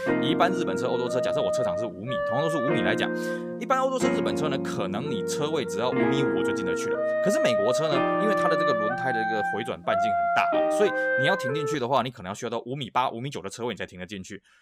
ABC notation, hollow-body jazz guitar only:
X:1
M:4/4
L:1/8
Q:"Swing" 1/4=61
K:Cm
V:1 name="Hollow-body jazz guitar"
[C,F,B,E]4- [C,F,B,E] [F,B,E]3 | [G,,F,B,_D]4 [C,B,=E^G]4 | [F,EG]4- [F,EG] [EG]3 |]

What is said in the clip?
一般日本车、欧洲车，假设我车长是五米，同样都是五米来讲，一般欧洲车、日本车呢，可能你车位只要五米五就进得去了。可是美国车呢，因为它的这个轮胎的这个回转半径很大哦，所以你要停进去的话，你可能要需要到五米八、五米九的车位你才停得进去。